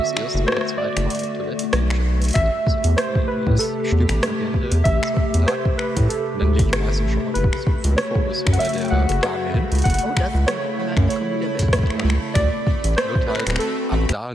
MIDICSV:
0, 0, Header, 1, 6, 480
1, 0, Start_track
1, 0, Tempo, 625000
1, 1808, Time_signature, 4, 2, 24, 8
1, 10848, End_track
2, 0, Start_track
2, 0, Title_t, "Synth keys"
2, 0, Program_c, 0, 88
2, 0, Note_on_c, 0, 76, 118
2, 331, Note_off_c, 0, 76, 0
2, 355, Note_on_c, 0, 72, 99
2, 463, Note_off_c, 0, 72, 0
2, 596, Note_on_c, 0, 74, 87
2, 1291, Note_off_c, 0, 74, 0
2, 1797, Note_on_c, 0, 76, 111
2, 2277, Note_on_c, 0, 72, 96
2, 2297, Note_off_c, 0, 76, 0
2, 2516, Note_on_c, 0, 71, 87
2, 2530, Note_off_c, 0, 72, 0
2, 2756, Note_on_c, 0, 69, 83
2, 2769, Note_off_c, 0, 71, 0
2, 3451, Note_off_c, 0, 69, 0
2, 3717, Note_on_c, 0, 76, 114
2, 4197, Note_on_c, 0, 72, 95
2, 4217, Note_off_c, 0, 76, 0
2, 4437, Note_on_c, 0, 71, 89
2, 4450, Note_off_c, 0, 72, 0
2, 4676, Note_on_c, 0, 69, 83
2, 4690, Note_off_c, 0, 71, 0
2, 5371, Note_off_c, 0, 69, 0
2, 5637, Note_on_c, 0, 71, 90
2, 6117, Note_on_c, 0, 73, 92
2, 6137, Note_off_c, 0, 71, 0
2, 6524, Note_off_c, 0, 73, 0
2, 6549, Note_on_c, 0, 78, 76
2, 6597, Note_on_c, 0, 76, 108
2, 6602, Note_off_c, 0, 78, 0
2, 6686, Note_off_c, 0, 76, 0
2, 6789, Note_on_c, 0, 79, 79
2, 6837, Note_on_c, 0, 78, 106
2, 6842, Note_off_c, 0, 79, 0
2, 7292, Note_off_c, 0, 78, 0
2, 7557, Note_on_c, 0, 78, 110
2, 8037, Note_on_c, 0, 73, 93
2, 8057, Note_off_c, 0, 78, 0
2, 8508, Note_off_c, 0, 73, 0
2, 8517, Note_on_c, 0, 73, 82
2, 9212, Note_off_c, 0, 73, 0
2, 9477, Note_on_c, 0, 74, 112
2, 9957, Note_on_c, 0, 72, 98
2, 9977, Note_off_c, 0, 74, 0
2, 10196, Note_on_c, 0, 71, 94
2, 10209, Note_off_c, 0, 72, 0
2, 10437, Note_on_c, 0, 69, 87
2, 10449, Note_off_c, 0, 71, 0
2, 10848, Note_off_c, 0, 69, 0
2, 10848, End_track
3, 0, Start_track
3, 0, Title_t, "Synth texture"
3, 0, Program_c, 1, 99
3, 1808, Note_on_c, 1, 57, 84
3, 1808, Note_on_c, 1, 83, 87
3, 10848, Note_off_c, 1, 57, 0
3, 10848, Note_off_c, 1, 83, 0
3, 10848, End_track
4, 0, Start_track
4, 0, Title_t, "Ambient pad"
4, 0, Program_c, 2, 92
4, 0, Note_on_c, 2, 50, 83
4, 0, Note_on_c, 2, 57, 80
4, 0, Note_on_c, 2, 66, 96
4, 1777, Note_off_c, 2, 50, 0
4, 1777, Note_off_c, 2, 66, 0
4, 1807, Note_on_c, 2, 48, 87
4, 1808, Note_on_c, 2, 67, 91
4, 5617, Note_off_c, 2, 48, 0
4, 5617, Note_off_c, 2, 57, 0
4, 5617, Note_off_c, 2, 67, 0
4, 5648, Note_on_c, 2, 49, 86
4, 5648, Note_on_c, 2, 57, 78
4, 5648, Note_on_c, 2, 66, 91
4, 7549, Note_off_c, 2, 66, 0
4, 7567, Note_on_c, 2, 64, 95
4, 9457, Note_off_c, 2, 49, 0
4, 9457, Note_off_c, 2, 57, 0
4, 9468, Note_off_c, 2, 64, 0
4, 9487, Note_on_c, 2, 60, 79
4, 9488, Note_on_c, 2, 50, 85
4, 9488, Note_on_c, 2, 66, 94
4, 10848, Note_off_c, 2, 50, 0
4, 10848, Note_off_c, 2, 60, 0
4, 10848, Note_off_c, 2, 66, 0
4, 10848, End_track
5, 0, Start_track
5, 0, Title_t, "Analog synth bass"
5, 0, Program_c, 3, 38
5, 262, Note_on_c, 3, 30, 106
5, 347, Note_off_c, 3, 30, 0
5, 742, Note_on_c, 3, 30, 82
5, 826, Note_off_c, 3, 30, 0
5, 1328, Note_on_c, 3, 35, 96
5, 1774, Note_off_c, 3, 35, 0
5, 1808, Note_on_c, 3, 33, 97
5, 1915, Note_off_c, 3, 33, 0
5, 2182, Note_on_c, 3, 40, 104
5, 2266, Note_off_c, 3, 40, 0
5, 2662, Note_on_c, 3, 45, 83
5, 2747, Note_off_c, 3, 45, 0
5, 3008, Note_on_c, 3, 40, 98
5, 3115, Note_off_c, 3, 40, 0
5, 3142, Note_on_c, 3, 33, 84
5, 3226, Note_off_c, 3, 33, 0
5, 3622, Note_on_c, 3, 40, 90
5, 3707, Note_off_c, 3, 40, 0
5, 3728, Note_on_c, 3, 33, 98
5, 3835, Note_off_c, 3, 33, 0
5, 4102, Note_on_c, 3, 40, 110
5, 4187, Note_off_c, 3, 40, 0
5, 4582, Note_on_c, 3, 45, 84
5, 4667, Note_off_c, 3, 45, 0
5, 4928, Note_on_c, 3, 38, 86
5, 5062, Note_on_c, 3, 31, 101
5, 5074, Note_off_c, 3, 38, 0
5, 5408, Note_on_c, 3, 33, 82
5, 5419, Note_off_c, 3, 31, 0
5, 5515, Note_off_c, 3, 33, 0
5, 5648, Note_on_c, 3, 30, 105
5, 5755, Note_off_c, 3, 30, 0
5, 6022, Note_on_c, 3, 37, 109
5, 6107, Note_off_c, 3, 37, 0
5, 6502, Note_on_c, 3, 42, 80
5, 6587, Note_off_c, 3, 42, 0
5, 6848, Note_on_c, 3, 37, 99
5, 6955, Note_off_c, 3, 37, 0
5, 6983, Note_on_c, 3, 30, 79
5, 7067, Note_off_c, 3, 30, 0
5, 7462, Note_on_c, 3, 37, 89
5, 7547, Note_off_c, 3, 37, 0
5, 7568, Note_on_c, 3, 30, 104
5, 7675, Note_off_c, 3, 30, 0
5, 7942, Note_on_c, 3, 37, 105
5, 8027, Note_off_c, 3, 37, 0
5, 8422, Note_on_c, 3, 42, 83
5, 8506, Note_off_c, 3, 42, 0
5, 9248, Note_on_c, 3, 37, 100
5, 9355, Note_off_c, 3, 37, 0
5, 9488, Note_on_c, 3, 38, 104
5, 9595, Note_off_c, 3, 38, 0
5, 9862, Note_on_c, 3, 33, 105
5, 9946, Note_off_c, 3, 33, 0
5, 10342, Note_on_c, 3, 26, 84
5, 10427, Note_off_c, 3, 26, 0
5, 10688, Note_on_c, 3, 33, 97
5, 10795, Note_off_c, 3, 33, 0
5, 10822, Note_on_c, 3, 38, 82
5, 10848, Note_off_c, 3, 38, 0
5, 10848, End_track
6, 0, Start_track
6, 0, Title_t, "Drums"
6, 128, Note_on_c, 9, 26, 86
6, 205, Note_off_c, 9, 26, 0
6, 368, Note_on_c, 9, 37, 107
6, 401, Note_off_c, 9, 37, 0
6, 401, Note_on_c, 9, 37, 91
6, 435, Note_off_c, 9, 37, 0
6, 435, Note_on_c, 9, 37, 76
6, 469, Note_off_c, 9, 37, 0
6, 469, Note_on_c, 9, 37, 59
6, 545, Note_off_c, 9, 37, 0
6, 742, Note_on_c, 9, 26, 55
6, 742, Note_on_c, 9, 42, 68
6, 819, Note_off_c, 9, 26, 0
6, 819, Note_off_c, 9, 42, 0
6, 848, Note_on_c, 9, 42, 52
6, 881, Note_off_c, 9, 42, 0
6, 881, Note_on_c, 9, 42, 42
6, 915, Note_off_c, 9, 42, 0
6, 915, Note_on_c, 9, 42, 35
6, 948, Note_off_c, 9, 42, 0
6, 948, Note_on_c, 9, 42, 28
6, 1025, Note_off_c, 9, 42, 0
6, 1222, Note_on_c, 9, 42, 66
6, 1299, Note_off_c, 9, 42, 0
6, 1328, Note_on_c, 9, 37, 122
6, 1328, Note_on_c, 9, 42, 56
6, 1404, Note_off_c, 9, 37, 0
6, 1404, Note_off_c, 9, 42, 0
6, 1462, Note_on_c, 9, 26, 84
6, 1539, Note_off_c, 9, 26, 0
6, 1702, Note_on_c, 9, 42, 29
6, 1720, Note_off_c, 9, 42, 0
6, 1720, Note_on_c, 9, 42, 33
6, 1728, Note_off_c, 9, 42, 0
6, 1728, Note_on_c, 9, 42, 41
6, 1755, Note_off_c, 9, 42, 0
6, 1755, Note_on_c, 9, 42, 45
6, 1772, Note_off_c, 9, 42, 0
6, 1772, Note_on_c, 9, 42, 50
6, 1790, Note_off_c, 9, 42, 0
6, 1790, Note_on_c, 9, 42, 55
6, 1808, Note_off_c, 9, 42, 0
6, 1808, Note_on_c, 9, 26, 57
6, 1808, Note_on_c, 9, 36, 119
6, 1808, Note_on_c, 9, 42, 55
6, 1884, Note_off_c, 9, 26, 0
6, 1884, Note_off_c, 9, 36, 0
6, 1884, Note_off_c, 9, 42, 0
6, 2048, Note_on_c, 9, 36, 108
6, 2124, Note_off_c, 9, 36, 0
6, 2182, Note_on_c, 9, 42, 68
6, 2259, Note_off_c, 9, 42, 0
6, 2287, Note_on_c, 9, 37, 117
6, 2287, Note_on_c, 9, 42, 54
6, 2364, Note_off_c, 9, 37, 0
6, 2364, Note_off_c, 9, 42, 0
6, 2422, Note_on_c, 9, 36, 106
6, 2499, Note_off_c, 9, 36, 0
6, 2662, Note_on_c, 9, 36, 106
6, 2739, Note_off_c, 9, 36, 0
6, 2768, Note_on_c, 9, 42, 55
6, 2844, Note_off_c, 9, 42, 0
6, 3142, Note_on_c, 9, 26, 57
6, 3142, Note_on_c, 9, 42, 69
6, 3219, Note_off_c, 9, 26, 0
6, 3219, Note_off_c, 9, 42, 0
6, 3248, Note_on_c, 9, 37, 122
6, 3248, Note_on_c, 9, 42, 57
6, 3324, Note_off_c, 9, 37, 0
6, 3324, Note_off_c, 9, 42, 0
6, 3488, Note_on_c, 9, 36, 82
6, 3565, Note_off_c, 9, 36, 0
6, 3622, Note_on_c, 9, 42, 66
6, 3699, Note_off_c, 9, 42, 0
6, 3728, Note_on_c, 9, 36, 127
6, 3728, Note_on_c, 9, 42, 56
6, 3804, Note_off_c, 9, 42, 0
6, 3805, Note_off_c, 9, 36, 0
6, 3862, Note_on_c, 9, 26, 77
6, 3939, Note_off_c, 9, 26, 0
6, 3968, Note_on_c, 9, 36, 109
6, 4045, Note_off_c, 9, 36, 0
6, 4102, Note_on_c, 9, 42, 71
6, 4179, Note_off_c, 9, 42, 0
6, 4208, Note_on_c, 9, 37, 117
6, 4208, Note_on_c, 9, 42, 53
6, 4284, Note_off_c, 9, 37, 0
6, 4284, Note_off_c, 9, 42, 0
6, 4342, Note_on_c, 9, 36, 108
6, 4419, Note_off_c, 9, 36, 0
6, 4447, Note_on_c, 9, 26, 55
6, 4524, Note_off_c, 9, 26, 0
6, 4582, Note_on_c, 9, 36, 109
6, 4582, Note_on_c, 9, 42, 73
6, 4659, Note_off_c, 9, 36, 0
6, 4659, Note_off_c, 9, 42, 0
6, 4688, Note_on_c, 9, 42, 59
6, 4764, Note_off_c, 9, 42, 0
6, 5062, Note_on_c, 9, 36, 120
6, 5062, Note_on_c, 9, 42, 72
6, 5139, Note_off_c, 9, 36, 0
6, 5139, Note_off_c, 9, 42, 0
6, 5168, Note_on_c, 9, 26, 82
6, 5168, Note_on_c, 9, 37, 123
6, 5168, Note_on_c, 9, 42, 56
6, 5245, Note_off_c, 9, 26, 0
6, 5245, Note_off_c, 9, 37, 0
6, 5245, Note_off_c, 9, 42, 0
6, 5648, Note_on_c, 9, 42, 54
6, 5715, Note_on_c, 9, 36, 127
6, 5725, Note_off_c, 9, 42, 0
6, 5782, Note_on_c, 9, 26, 53
6, 5792, Note_off_c, 9, 36, 0
6, 5859, Note_off_c, 9, 26, 0
6, 5888, Note_on_c, 9, 36, 113
6, 5965, Note_off_c, 9, 36, 0
6, 6022, Note_on_c, 9, 42, 68
6, 6099, Note_off_c, 9, 42, 0
6, 6128, Note_on_c, 9, 37, 124
6, 6128, Note_on_c, 9, 42, 53
6, 6205, Note_off_c, 9, 37, 0
6, 6205, Note_off_c, 9, 42, 0
6, 6262, Note_on_c, 9, 36, 112
6, 6339, Note_off_c, 9, 36, 0
6, 6502, Note_on_c, 9, 26, 80
6, 6502, Note_on_c, 9, 36, 109
6, 6555, Note_on_c, 9, 42, 72
6, 6579, Note_off_c, 9, 26, 0
6, 6579, Note_off_c, 9, 36, 0
6, 6608, Note_off_c, 9, 42, 0
6, 6608, Note_on_c, 9, 42, 52
6, 6641, Note_off_c, 9, 42, 0
6, 6641, Note_on_c, 9, 42, 41
6, 6675, Note_off_c, 9, 42, 0
6, 6675, Note_on_c, 9, 42, 36
6, 6708, Note_off_c, 9, 42, 0
6, 6708, Note_on_c, 9, 42, 28
6, 6742, Note_off_c, 9, 42, 0
6, 6742, Note_on_c, 9, 42, 23
6, 6769, Note_off_c, 9, 42, 0
6, 6769, Note_on_c, 9, 42, 19
6, 6795, Note_off_c, 9, 42, 0
6, 6795, Note_on_c, 9, 42, 16
6, 6822, Note_off_c, 9, 42, 0
6, 6822, Note_on_c, 9, 42, 12
6, 6898, Note_off_c, 9, 42, 0
6, 6982, Note_on_c, 9, 42, 69
6, 7059, Note_off_c, 9, 42, 0
6, 7088, Note_on_c, 9, 26, 51
6, 7088, Note_on_c, 9, 37, 126
6, 7088, Note_on_c, 9, 42, 57
6, 7165, Note_off_c, 9, 26, 0
6, 7165, Note_off_c, 9, 37, 0
6, 7165, Note_off_c, 9, 42, 0
6, 7328, Note_on_c, 9, 36, 84
6, 7405, Note_off_c, 9, 36, 0
6, 7462, Note_on_c, 9, 42, 30
6, 7488, Note_off_c, 9, 42, 0
6, 7488, Note_on_c, 9, 42, 34
6, 7515, Note_off_c, 9, 42, 0
6, 7515, Note_on_c, 9, 42, 36
6, 7542, Note_off_c, 9, 42, 0
6, 7542, Note_on_c, 9, 42, 43
6, 7568, Note_off_c, 9, 42, 0
6, 7568, Note_on_c, 9, 36, 127
6, 7568, Note_on_c, 9, 42, 52
6, 7602, Note_off_c, 9, 42, 0
6, 7602, Note_on_c, 9, 42, 51
6, 7635, Note_off_c, 9, 42, 0
6, 7635, Note_on_c, 9, 42, 57
6, 7645, Note_off_c, 9, 36, 0
6, 7669, Note_off_c, 9, 42, 0
6, 7669, Note_on_c, 9, 42, 60
6, 7746, Note_off_c, 9, 42, 0
6, 7808, Note_on_c, 9, 26, 82
6, 7808, Note_on_c, 9, 36, 111
6, 7885, Note_off_c, 9, 26, 0
6, 7885, Note_off_c, 9, 36, 0
6, 8048, Note_on_c, 9, 37, 127
6, 8048, Note_on_c, 9, 42, 65
6, 8125, Note_off_c, 9, 37, 0
6, 8125, Note_off_c, 9, 42, 0
6, 8422, Note_on_c, 9, 26, 51
6, 8422, Note_on_c, 9, 36, 116
6, 8499, Note_off_c, 9, 26, 0
6, 8499, Note_off_c, 9, 36, 0
6, 8528, Note_on_c, 9, 42, 51
6, 8605, Note_off_c, 9, 42, 0
6, 8902, Note_on_c, 9, 36, 53
6, 8902, Note_on_c, 9, 42, 65
6, 8928, Note_off_c, 9, 36, 0
6, 8928, Note_on_c, 9, 36, 64
6, 8973, Note_off_c, 9, 36, 0
6, 8973, Note_on_c, 9, 36, 77
6, 8979, Note_off_c, 9, 42, 0
6, 9008, Note_off_c, 9, 36, 0
6, 9008, Note_on_c, 9, 36, 90
6, 9008, Note_on_c, 9, 37, 122
6, 9008, Note_on_c, 9, 42, 52
6, 9052, Note_off_c, 9, 36, 0
6, 9052, Note_on_c, 9, 36, 98
6, 9084, Note_off_c, 9, 37, 0
6, 9084, Note_off_c, 9, 42, 0
6, 9088, Note_off_c, 9, 36, 0
6, 9088, Note_on_c, 9, 36, 104
6, 9142, Note_on_c, 9, 26, 37
6, 9165, Note_off_c, 9, 36, 0
6, 9213, Note_off_c, 9, 26, 0
6, 9213, Note_on_c, 9, 26, 49
6, 9289, Note_off_c, 9, 26, 0
6, 9292, Note_on_c, 9, 26, 62
6, 9369, Note_off_c, 9, 26, 0
6, 9488, Note_on_c, 9, 26, 52
6, 9488, Note_on_c, 9, 36, 127
6, 9488, Note_on_c, 9, 42, 67
6, 9564, Note_off_c, 9, 26, 0
6, 9564, Note_off_c, 9, 42, 0
6, 9565, Note_off_c, 9, 36, 0
6, 9728, Note_on_c, 9, 36, 107
6, 9805, Note_off_c, 9, 36, 0
6, 9862, Note_on_c, 9, 42, 62
6, 9939, Note_off_c, 9, 42, 0
6, 9968, Note_on_c, 9, 37, 123
6, 9968, Note_on_c, 9, 42, 51
6, 10044, Note_off_c, 9, 37, 0
6, 10044, Note_off_c, 9, 42, 0
6, 10102, Note_on_c, 9, 36, 111
6, 10179, Note_off_c, 9, 36, 0
6, 10253, Note_on_c, 9, 26, 42
6, 10288, Note_off_c, 9, 26, 0
6, 10288, Note_on_c, 9, 26, 50
6, 10342, Note_off_c, 9, 26, 0
6, 10342, Note_on_c, 9, 26, 55
6, 10342, Note_on_c, 9, 42, 66
6, 10368, Note_off_c, 9, 26, 0
6, 10368, Note_on_c, 9, 26, 63
6, 10413, Note_off_c, 9, 26, 0
6, 10413, Note_on_c, 9, 26, 70
6, 10419, Note_off_c, 9, 42, 0
6, 10448, Note_on_c, 9, 42, 51
6, 10489, Note_off_c, 9, 26, 0
6, 10525, Note_off_c, 9, 42, 0
6, 10822, Note_on_c, 9, 26, 54
6, 10822, Note_on_c, 9, 42, 64
6, 10848, Note_off_c, 9, 26, 0
6, 10848, Note_off_c, 9, 42, 0
6, 10848, End_track
0, 0, End_of_file